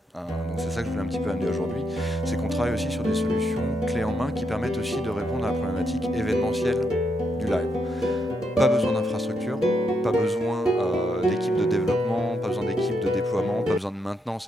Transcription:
0.28 E2
0.57 B3
0.85 C4
1.13 B3
1.42 G3
1.69 G4
1.96 E2
2.23 C4
2.50 D4
2.77 C4
3.04 A3
3.30 A4
3.56 E2
3.82 B3
4.08 C4
4.35 B3
4.64 G3
4.92 G4
5.20 E2
5.48 B3
5.76 C4
6.03 B3
6.32 G3 B4
6.62 G4
6.90 E2 A4
7.19 B3
7.47 C4 G4
7.74 B3
8.02 G3 B4
8.30 B2
8.42 C5
8.57 A2 D5
8.83 C4 C5
9.09 D4
9.36 C4
9.62 F#3 B4
9.88 F#4
10.13 A#2 A#4
10.41 E4
10.65 F#4 G#4
10.93 E4
11.23 F#3 F#4
11.55 E3
11.88 B2 B4
12.18 E4
12.48 F#4
12.61 A4
12.77 E4 G4
12.91 A4
13.06 B2 B4
13.38 F#3 D#4
13.66 E3 A4

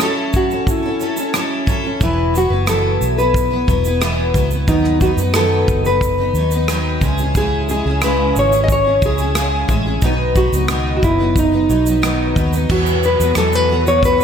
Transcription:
0.00 F#3 C#4 E4 A4, cross-stick, shaker
0.33 F#4, kick, shaker
0.50 C#4 E4 A4, shaker
0.67 kick, shaker
0.71 E4
0.82 C#4 E4 A4
0.99 F#3 C#4 E4 A4, shaker
1.16 C#4 E4 A4, shaker
1.34 F#3 C#4 E4 A4, cross-stick, shaker
1.66 F#3 C#4 E4 A4, kick, shaker
1.84 C#4 E4 A4
2.01 E1 E3 F#3 B3 E4 B4, kick, shaker
2.34 F#3 B3 E4 F#4 B4, shaker
2.50 F#1 B3 E4 B4
2.66 E3 F#3 B3 E4 A4 B4, cross-stick, shaker
3.01 B1, shaker
3.17 B3 E4 B4, shaker
3.34 kick, shaker
3.51 B3 E4 B4
3.67 E1 F#3 B3 E4 B4, kick, shaker
3.85 B3 E4 B4, shaker
4.01 E3 F#3 B3 E4 B4, cross-stick, shaker
4.34 C#2 F#3 B3 E4 B4, kick, shaker
4.51 B3 E4 B4, shaker
4.68 D#2 D#3 F#3 B3 D#4 B4, kick, shaker
4.84 cross-stick
5.01 F#3 B3 D#4 F#4 B4, kick, shaker
5.17 F#2 D#4 B4, shaker
5.21 B3
5.34 D#3 F#3 B3 D#4 A4 B4, cross-stick, shaker
5.68 F#1, kick, shaker
5.85 B3 D#4 B4, shaker
6.01 kick, shaker
6.18 B3 D#4 B4
6.34 D#2 F#3 B3, shaker
6.38 D#4 B4
6.51 D#4 B4, shaker
6.55 B3
6.68 D#3 F#3 B3 D#4 B4, cross-stick, shaker
7.01 C#2 G#3 C#4 E4 G#4, kick, shaker
7.18 E4 G#4, shaker
7.22 C#4
7.35 C#3 G#3 C#4 E4 G#4, kick, shaker
7.69 G#3 C#4 E4 G#4, shaker
7.84 C#2 C#4 E4 G#4
8.02 C#3 G#3 C#4 E4 G#4 B4, cross-stick, shaker
8.36 G#1 C#5, shaker
8.51 C#4 E4 G#4, shaker
8.64 D#5
8.68 C#5, kick, shaker
8.84 C#4 E4 G#4
9.01 C#2 G#3 C#4 E4 G#4, kick, shaker
9.06 G#4
9.18 C#4 E4 G#4, shaker
9.35 C#3 G#3 C#4 E4 G#4, cross-stick, shaker
9.68 A1 G#3 C#4 E4 G#4, kick, shaker
9.86 C#4 E4 G#4
10.02 B1 B2 D#3 F#3 B3 D#4 B4, kick, shaker
10.36 F#3 B3 D#4 F#4 B4, kick, shaker
10.52 C#2 F#3 B3 D#4 B4, shaker
10.68 B2 D#3 F#3 B3 D#4 B4, cross-stick, shaker
10.97 F#4
11.03 F#1 E4, kick, shaker
11.18 F#3 B3 D#4 B4
11.36 D#4, kick, shaker
11.52 F#3 B3 D#4 B4
11.69 B1 F#3 B3 D#4 B4, shaker
11.86 F#3 B3 D#4 B4, shaker
12.02 B2 D#3 F#3 B3 D#4 B4, cross-stick, shaker
12.35 D#2 F#3 B3 D#4 B4, kick, shaker
12.53 F#3 B3 D#4 B4, shaker
12.69 E2 B2 E3 F#3 B3 E4 F#4 B4, kick, crash
12.86 shaker
13.02 F#3 B3 F#4 B4, shaker
13.19 E2 B3 F#4 B4, shaker
13.35 E2 E3 F#3 B3 F#4 A4 B4, cross-stick, shaker
13.53 B4, shaker
13.69 F#3 B3 F#4 B4
13.85 B3 F#4 B4 C#5, shaker
14.03 B4, kick, shaker
14.18 B3 F#4 B4, shaker

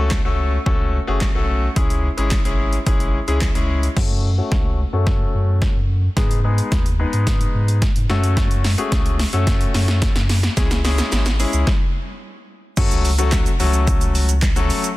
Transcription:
Already playing: C#2 A3 C#4 F#4 A4
0.11 kick, snare, clap
0.25 C#2 A3 C#4 F#4 A4
0.66 C#2 A3 C#4 F#4 A4, kick
1.07 F#1 A3 C#4 F#4 G#4
1.21 kick, snare, clap
1.35 B1 A3 C#4 F#4 A4
1.76 C#2 G#3 C#4 E4 G#4, kick, closed hi-hat
1.90 closed hi-hat
2.17 G#1 G#3 C#4 E4 G#4, closed hi-hat
2.31 kick, snare, clap, closed hi-hat
2.45 G#1 G#3 C#4 E4 G#4, closed hi-hat
2.73 closed hi-hat
2.86 G#1 G#3 C#4 E4 G#4, kick, closed hi-hat
3.00 closed hi-hat
3.28 C#2 G#3 C#4 E4 G#4, closed hi-hat
3.41 kick, snare, clap, closed hi-hat
3.55 C#2 G#3 C#4 E4 G#4, closed hi-hat
3.83 closed hi-hat
3.96 F#2 A3 C#4 F#4 A4, kick, snare, crash
4.38 A3 C#4 F#4 A4
4.52 C#2, kick, snare
4.93 F#2 A3 C#4 F#4 A4
5.07 kick, snare
5.34 F#2
5.62 kick, snare
5.75 F#2
6.16 G#2 G#3 B3 D#4 G#4, kick, snare, closed hi-hat
6.31 closed hi-hat
6.44 G#3 B3 D#4 G#4
6.58 closed hi-hat
6.72 D#2, kick, snare, closed hi-hat
6.86 closed hi-hat
6.99 G#3 B3 D#4 G#4
7.13 G#2, closed hi-hat
7.27 kick, snare, closed hi-hat
7.41 closed hi-hat
7.54 G#2
7.68 closed hi-hat
7.82 kick, snare, closed hi-hat
7.96 G#2, closed hi-hat
8.09 F#2 A3 C#4 F#4 A4, snare
8.23 closed hi-hat
8.37 kick, snare, closed hi-hat
8.51 closed hi-hat
8.64 snare, open hi-hat
8.78 A3 C#4 F#4 G#4, closed hi-hat
8.92 C#2, kick, snare, closed hi-hat
9.06 closed hi-hat
9.19 snare, open hi-hat
9.33 F#2 A3 C#4 F#4 A4, closed hi-hat
9.47 kick, snare, closed hi-hat
9.61 closed hi-hat
9.74 F#2, snare, open hi-hat
9.88 snare, closed hi-hat
10.02 kick, snare, closed hi-hat
10.16 F#2, snare, closed hi-hat
10.29 snare, open hi-hat
10.43 snare, closed hi-hat
10.57 C#2 G#3 C#4 E4 G#4, kick, snare, closed hi-hat, shaker
10.71 snare, closed hi-hat, shaker
10.84 G#3 C#4 E4 G#4, snare, open hi-hat, shaker
10.98 snare, closed hi-hat, shaker
11.12 G#1, snare, closed hi-hat, shaker
11.26 snare, closed hi-hat, shaker
11.39 G#3 C#4 E4 G#4, open hi-hat, shaker
11.53 C#2, closed hi-hat, shaker
11.67 kick, snare
12.77 F#2 F#3 A3 C#4 F#4 A4, kick, closed hi-hat, crash, shaker
12.91 C#2, closed hi-hat, shaker
13.05 open hi-hat, shaker
13.18 F#3 A3 C#4 F#4 A4, closed hi-hat, shaker
13.32 kick, snare, clap, closed hi-hat, shaker
13.46 closed hi-hat, shaker
13.60 C#2 F#3 A3 C#4 F#4 A4, open hi-hat, shaker
13.73 closed hi-hat, shaker
13.87 kick, closed hi-hat, shaker
14.01 closed hi-hat, shaker
14.15 open hi-hat, shaker
14.29 closed hi-hat, shaker
14.42 kick, snare, clap, closed hi-hat, shaker
14.56 F#3 A3 C#4 F#4 A4, closed hi-hat, shaker
14.70 open hi-hat, shaker
14.84 closed hi-hat, shaker

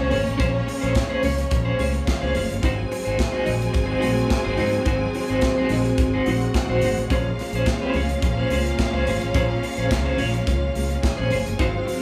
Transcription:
Already playing: G#3 A#3 C#4 C5 C#5
0.10 G#1 C#4 G#4 C5, open hi-hat, muted conga, high conga, low conga
0.25 A1, muted clean electric guitar stroke, closed hi-hat
0.38 A#1 C#4 G#4 C5, kick, closed hi-hat, muted conga, low conga
0.53 muted clean electric guitar stroke
0.67 muted clean electric guitar stroke, open hi-hat, muted conga
0.81 A#1 C#4 G#4 C5, closed hi-hat
0.95 muted clean electric guitar stroke, kick, snare, closed hi-hat
1.09 C#4 G#4 C5
1.23 C#2 C#4 G#4 C#5, open hi-hat, muted conga, high conga, low conga
1.37 muted clean electric guitar stroke, closed hi-hat
1.51 A#1, muted clean electric guitar stroke, kick, closed hi-hat
1.65 C#4 G#4 C5
1.79 C#2 C#4 G#4 C5, open hi-hat, muted conga, high conga
1.94 muted clean electric guitar stroke, closed hi-hat
2.07 F4 F5, muted clean electric guitar stroke, kick, snare, closed hi-hat
2.21 C#2 C#4 G#4 C5
2.35 F#1 C#4 G#4 C5, open hi-hat, muted conga, high conga, low conga
2.50 G1, muted clean electric guitar stroke, closed hi-hat
2.61 G#1 F#3 C4 D#4 F#4 G#4 G#5, kick, closed hi-hat, muted conga, low conga
2.65 C5
2.79 muted clean electric guitar stroke
2.91 muted clean electric guitar stroke, open hi-hat, muted conga
3.05 G#1 D#4 F#4 C5, closed hi-hat
3.18 muted clean electric guitar stroke, kick, snare, closed hi-hat, muted conga
3.32 D#4 F#4 C5
3.44 A#1 D#4 F#4 D#5, open hi-hat, high conga, low conga
3.60 muted clean electric guitar stroke, closed hi-hat
3.73 G#1, muted clean electric guitar stroke, kick, closed hi-hat, muted conga
3.86 D#4 F#4 C5
3.99 D#4 F#4 C5, open hi-hat
4.03 A#1, muted conga, high conga
4.15 muted clean electric guitar stroke, closed hi-hat
4.28 muted clean electric guitar stroke, kick, snare, closed hi-hat, muted conga
4.44 G#1 D#4 F#4 C5
4.57 G#2 D#4 F#4 C5, open hi-hat, muted conga, high conga, low conga
4.72 muted clean electric guitar stroke, closed hi-hat
4.85 G#1 D#4 F#4 C5, kick, closed hi-hat, low conga
5.01 muted clean electric guitar stroke
5.14 muted clean electric guitar stroke, open hi-hat
5.28 G#1 D#4 F#4 C5, closed hi-hat
5.41 muted clean electric guitar stroke, kick, snare, closed hi-hat, muted conga
5.58 D#4 F#4 C5
5.69 A#1 D#4 F#4 D#5, open hi-hat, muted conga, high conga, low conga
5.85 muted clean electric guitar stroke, closed hi-hat
5.98 G#1, muted clean electric guitar stroke, kick, closed hi-hat
6.14 D#4 F#4 C5
6.26 A#1 D#4 F#4 C5 F#5, open hi-hat, high conga
6.41 muted clean electric guitar stroke, closed hi-hat
6.54 muted clean electric guitar stroke, kick, snare, closed hi-hat, muted conga
6.69 A#1 D#4 F#4 C5
6.81 G#1 D#4 F#4, open hi-hat, muted conga, high conga, low conga
6.86 C5
6.97 A1, muted clean electric guitar stroke, closed hi-hat
7.10 A#1 A#3 C#4 F4 G#4 C5 F5, kick, closed hi-hat, low conga
7.27 muted clean electric guitar stroke
7.39 muted clean electric guitar stroke, open hi-hat, muted conga
7.53 A#1 G#4 C5, closed hi-hat
7.57 C#4
7.66 muted clean electric guitar stroke, kick, snare, closed hi-hat, muted conga
7.82 C#4 G#4 C5
7.93 C#2 C#4 G#4 C#5, open hi-hat, muted conga, high conga, low conga
8.09 muted clean electric guitar stroke, closed hi-hat
8.22 A#1, muted clean electric guitar stroke, kick, closed hi-hat, muted conga
8.37 C#4 G#4 C5
8.50 C#2 C#4 G#4 C5, open hi-hat, muted conga, high conga
8.66 closed hi-hat
8.78 muted clean electric guitar stroke, kick, snare, closed hi-hat, muted conga
8.93 C#2 C#4 G#4 C5
9.06 G#1 C#4 G#4 C5, open hi-hat, muted conga, high conga, low conga
9.21 A1, muted clean electric guitar stroke, closed hi-hat
9.34 A#1 C#4 G#4 C5, kick, closed hi-hat, muted conga, low conga
9.50 muted clean electric guitar stroke
9.63 muted clean electric guitar stroke, open hi-hat
9.77 A#1 C#4 G#4 C5, closed hi-hat
9.91 C#2, muted clean electric guitar stroke, kick, snare, closed hi-hat
10.05 C#4 G#4 C5
10.18 A#1 C#4 G#4 C#5, open hi-hat, muted conga, high conga, low conga
10.34 muted clean electric guitar stroke, closed hi-hat
10.47 C#2, muted clean electric guitar stroke, kick, closed hi-hat, muted conga
10.62 muted clean electric guitar stroke
10.75 C#2, open hi-hat, high conga
10.90 muted clean electric guitar stroke, closed hi-hat
11.03 G#4 G#5, muted clean electric guitar stroke, kick, snare, closed hi-hat
11.17 A#1 C#4 G#4 C5
11.30 F#1 C#4 G#4 C5, open hi-hat, high conga, low conga
11.45 G1, muted clean electric guitar stroke, closed hi-hat
11.59 G#1 F#3 G#3 C4 D#4 F4 F#4 C5 F5, kick, closed hi-hat, muted conga, low conga
11.74 muted clean electric guitar stroke
11.85 muted clean electric guitar stroke, open hi-hat, muted conga

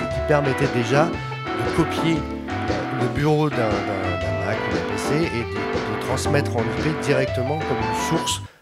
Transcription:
Already playing: E5
0.11 D2 C4 D4 E4 F#4, kick, snare, ride
0.44 F#2 D3 C4 E4 F#4 B4, snare, ride
0.61 A2 D3 C4 E4 F#4, kick, snare, ride
0.80 A4
0.94 B2 A3 C4 D4 E4 F#4, snare, ride
1.13 C3 A4, kick, snare, ride
1.33 A4
1.45 A2 D3 C4 D4 E4 F#4, snare, ride
1.64 F#2 D3 C4 E4 F#4, kick, snare, ride
1.97 C2 A3 C4 D4 E4 A4, snare, ride
2.16 D2, kick, snare, ride
2.48 G2 D3 C4 E4 F#4, snare, ride
2.67 B2 D3 C4 E4 F#4, kick, snare, ride
2.99 A3 C4 D4 E4 F#4, snare, ride
3.19 D3, kick, snare, ride
3.51 B2 D3 C4 E4 F#4 F5, snare, ride
3.69 A2 D3 C4 E4 F#4, kick, snare, ride
4.03 F#1 E5, snare, ride
4.21 G1 A3 B3 F4 G4, kick, snare, ride
4.53 B1 G3 B3 F4 A4 B4, snare, ride
4.71 D2 G3 B3 F4 A4, kick, snare, ride
4.91 A4
5.04 E2 A3 B3 D4 F4 G4, snare, ride
5.23 F2 A4, kick, snare, ride
5.42 G4
5.56 D2 G3 A3 B3 F4 A4, snare, ride
5.73 B1 G3 B3 F4 A4, kick, snare, ride
6.06 F1, snare, ride
6.24 G1 A3 B3 D4 F4 G4, kick, snare, ride
6.58 C2 G3 B3 F4 A4, snare, ride
6.76 E2 G3 B3 F4 A4, kick, snare, ride
7.10 D5, snare, ride
7.27 G2 E5, kick, ride
7.47 G5
7.60 E2 G3 B3 F4 A4, snare, ride
7.78 D2 G3 B3 F4 A4 A5, kick, snare
7.98 B5, snare
8.11 B1
8.15 snare
8.30 G1, kick, closed hi-hat

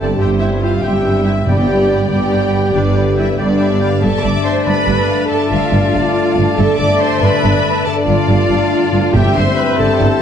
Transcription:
Already playing: G1 G2 G3 C4 E4 G4 A4 D5 A5
0.00 C4
0.18 G1 G2 G3 C4 G4 C5 E5 G5 C6
0.23 G3
0.39 C4 E4 E5 G5 C6
0.61 E4 F4 E5 F5 G5
0.66 C6
0.82 G1 G2 G3 C4 G4 E5 G5
0.88 C6
1.04 E4 E5 G5
1.09 C6
1.25 C4 E4 E5 G5
1.30 C6
1.46 G1 G2 G3 B3 G4 D5 G5
1.51 B5
1.67 B3 D5 G5
1.71 B5
1.88 D4 D5 G5 B5
2.10 G1 G2 G3 B3 G4 D5 G5 B5
2.31 D4 D5 G5 B5
2.53 B3 D5 G5 B5
2.73 G1 G2 D3 G3 B3 D4 B4 D5 G5 B5
2.95 B3 D5 G5 B5
3.16 D4 E4 D5 E5 G5 B5
3.37 G1 G2 G3 B3 D4 G4 D5 G5 B5
3.59 D4 D5 E5 G5 B5
3.80 D5 F5 G5 B5
4.02 G1 G2 A3 D4 A4 D5 E5 A5
4.22 G1 G2 A3 D5 D6
4.43 D4 C5 C6
4.65 G1 G2 A4 B4 D5 B5
4.87 G1 G2 D4 E5
5.07 A3 F5
5.28 G2 A4 D5 E5 A5
5.49 G1 G2 D3 F4 F5
5.72 G1 G2 D4
5.94 G1 G2 A4 D5
6.15 D4
6.36 G1 G2 A3
6.57 G1 G2 A4 D5 E5 A5
6.78 G1 G2 D3 D5 D6
7.00 D4 C5 C6
7.22 G1 G2 A4 B4 B5
7.43 G1 G2 D4
7.65 A3
7.85 G2 A4 D5 A5
8.06 G1 G2 D3 F4 F5
8.28 G1 G2 D4
8.49 G1 G2 A4
8.72 D4
8.92 G1 G2 A3
9.13 G1 G2 G3 C4 G4 E5 G5 C6
9.35 G1 G2 C4 C5 C6
9.56 E4 B4 B5
9.77 G1 G2 G4 A4 D5 A5
10.00 G1 G2 E4 C5

